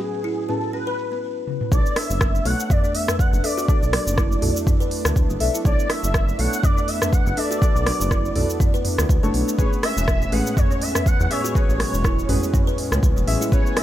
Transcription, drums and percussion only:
0.00 cabasa
0.14 cabasa
0.25 cabasa
0.49 cabasa
0.63 cabasa
0.74 cabasa
0.99 cabasa
1.12 cabasa
1.47 high tom
1.61 mid tom
1.72 kick, cabasa
1.86 cabasa
1.96 cross-stick, open hi-hat
2.11 cabasa
2.21 kick, cross-stick, cabasa
2.35 cabasa
2.45 open hi-hat
2.60 cabasa
2.70 kick, mid tom, cabasa
2.84 cabasa
2.95 open hi-hat
3.08 cross-stick, mid tom, cabasa
3.19 kick, cabasa
3.34 cabasa
3.44 open hi-hat
3.58 cabasa
3.68 kick, cabasa
3.83 cabasa
3.93 cross-stick, open hi-hat
4.07 cabasa
4.18 kick, cross-stick, cabasa
4.32 cabasa
4.42 mid tom, open hi-hat
4.56 cabasa
4.67 kick, mid tom, cabasa
4.81 cabasa
4.91 open hi-hat
5.05 cross-stick, cabasa
5.16 kick, cabasa
5.30 cabasa
5.40 open hi-hat
5.55 cabasa
5.65 kick, cabasa
5.79 cabasa
5.90 cross-stick, open hi-hat
6.04 cabasa
6.14 kick, cross-stick, cabasa
6.29 cabasa
6.39 open hi-hat
6.53 cabasa
6.63 kick, mid tom, cabasa
6.78 cabasa
6.88 open hi-hat
7.02 cross-stick, mid tom, cabasa
7.13 kick, cabasa
7.27 cabasa
7.37 open hi-hat
7.51 cabasa
7.62 kick, cabasa
7.76 cabasa
7.86 cross-stick, open hi-hat
8.01 cabasa
8.11 kick, cross-stick, cabasa
8.25 cabasa
8.36 mid tom, open hi-hat
8.50 cabasa
8.60 kick, mid tom, cabasa
8.74 cabasa
8.85 mid tom, open hi-hat
8.98 cross-stick, cabasa
9.09 kick, cabasa
9.24 cabasa
9.34 open hi-hat
9.48 cabasa
9.59 kick, cabasa
9.73 cabasa
9.83 cross-stick, open hi-hat
9.98 cabasa
10.08 kick, cross-stick, cabasa
10.22 cabasa
10.32 open hi-hat
10.47 cabasa
10.57 kick, mid tom, cabasa
10.71 cabasa
10.82 open hi-hat
10.95 cross-stick, mid tom, cabasa
11.06 kick, cabasa
11.21 cabasa
11.31 open hi-hat
11.45 cabasa
11.55 kick, cabasa
11.70 cabasa
11.80 cross-stick, open hi-hat
11.94 cabasa
12.04 kick, cross-stick, cabasa
12.19 cabasa
12.29 mid tom, open hi-hat
12.43 cabasa
12.54 kick, mid tom, cabasa
12.68 cabasa
12.78 open hi-hat
12.92 cross-stick, cabasa
13.03 kick, cabasa
13.17 cabasa
13.28 open hi-hat
13.42 cabasa
13.52 kick, cabasa
13.66 cabasa
13.77 cross-stick, open hi-hat

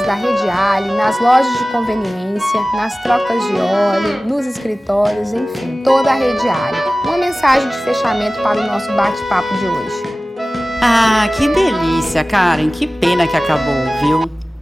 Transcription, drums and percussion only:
0.04 kick
0.54 kick
1.04 kick
1.55 kick
2.05 kick
2.55 kick
3.05 kick
3.55 kick
4.06 kick
4.55 kick
5.05 kick
5.55 kick
6.05 kick
6.54 kick
7.04 kick
7.55 kick
8.04 kick
8.54 kick
9.04 kick
9.55 kick
10.04 kick
10.54 kick
11.04 kick
11.54 kick
12.04 kick
12.54 kick
13.04 kick
13.54 kick
14.04 kick

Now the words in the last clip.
da Rede Ali, nas lojas de conveniência, nas trocas de óleo, nos escritórios, enfim, toda a Rede Ali. Uma mensagem de fechamento para o nosso bate-papo de hoje. Ah, que delícia, Karen. Que pena que acabou, viu?